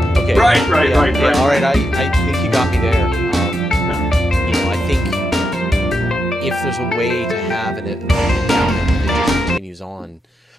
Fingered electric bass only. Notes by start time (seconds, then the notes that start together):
Already playing: E2
0.16 F2
0.46 A#2
0.67 F2
0.86 F2
1.07 D2
1.37 F2
1.56 F3
1.75 D2
1.96 F2
2.14 F2
2.44 A2
2.63 F2
2.83 F2
3.02 C2
3.33 F2
3.54 F3
3.74 C2
3.93 D2
4.13 F2
4.44 E2
4.64 F2
4.84 F2
5.03 G2
5.32 F2
5.53 F3
5.72 G2
5.92 A#1
8.10 F1
8.38 A#1
8.58 F1
8.77 F1
8.98 D2
9.28 F1
9.48 F2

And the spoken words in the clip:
Okay. Right, right, yeah, right, yeah, right. All right. I, I think you got me there. Um, yeah. You know, I think if there's a way to have an like an endowment that just continues on,